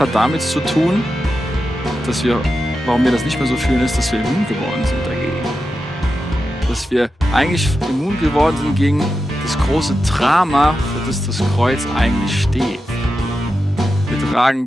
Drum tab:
CC |----------------|----------------|------------x---|----------------|
HH |o---o---o---o---|o---o---o---o---|o---o---o-------|o---o---o---o---|
SD |----o-------o---|----o-------o---|----o-----------|----o-------o--o|
BD |--------o-o-----|o-------o-o-----|o-------o-o-o---|o--o---oo-------|

CC |----------------|----------------|
HH |o---o---o---o---|o---o---o---o---|
SD |----o-------o--o|----o-------o--o|
BD |o--o---oo-------|o--o---oo-------|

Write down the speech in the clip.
hat damit zu tun, dass wir, warum wir das nicht mehr so fühlen, ist, dass wir immun geworden sind dagegen. Dass wir eigentlich immun geworden sind gegen das große Drama, für das das Kreuz eigentlich steht. Wir tragen